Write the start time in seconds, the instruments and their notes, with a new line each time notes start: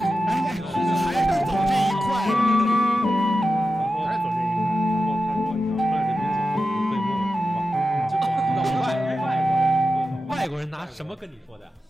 Already playing: nylon-string guitar A2
0.00 cello F3, nylon-string guitar G3, tin whistle G5
0.06 cello E3
0.11 cello F3, tin whistle A5
0.74 cello F3, nylon-string guitar G3 C4 F4, tin whistle A5
1.14 cello E3, tin whistle G5
1.31 cello D3, tin whistle F5
1.43 cello F3, tin whistle A5
1.51 cello D3, nylon-string guitar G3, tin whistle G5
1.90 cello G3, tin whistle B5
2.26 nylon-string guitar A3, cello B3, tin whistle D6
2.65 cello B3, tin whistle D6
3.02 cello G3, nylon-string guitar A3 B3 D4, tin whistle B5
3.41 cello E3, tin whistle G5
3.79 cello F3, tin whistle A5
4.57 nylon-string guitar A3
5.35 nylon-string guitar A3 C4
5.78 cello E3, tin whistle G5
6.15 cello D3, nylon-string guitar G3, tin whistle A5
6.54 nylon-string guitar A3 D4 G4, cello A3, tin whistle C6
6.94 cello G3, nylon-string guitar D4, tin whistle B5
7.34 cello F3, tin whistle A5
7.73 cello D3, tin whistle G5
8.10 cello E3, tin whistle G5
8.48 nylon-string guitar C3
8.85 cello C3, nylon-string guitar G3 C4 G4, tin whistle E5
9.18 cello F3, tin whistle A5
9.24 cello E3, nylon-string guitar C4, tin whistle G5
10.28 cello F3, tin whistle A5
10.38 cello E3, tin whistle G5